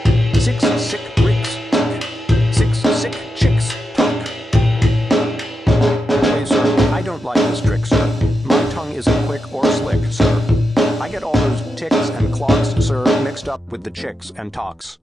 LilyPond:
\new DrumStaff \with { instrumentName = "Drums" } \drummode { \time 4/4 \tempo 4 = 106 <bd cymr>8 <bd cymr>8 <cymr sn>8 cymr8 <bd cymr>8 cymr8 <cymr sn>8 cymr8 | <bd cymr>8 <bd cymr>8 <cymr sn>8 cymr8 <bd cymr>8 cymr8 <cymr sn>8 cymr8 | <bd cymr>8 <bd cymr>8 <cymr sn>8 cymr8 <bd sn>16 sn8 sn16 sn8 sn16 sn16 | <hho bd sn>4 <hho sn>8 bd8 <hho bd sn>8 bd8 <hho sn>4 |
<hho bd sn>4 <hho sn>8 bd8 <hho bd sn>8 bd8 <hho sn>4 | <hho bd sn>4 <hho sn>8 bd8 <hho bd sn>8 bd8 <hho sn>4 | }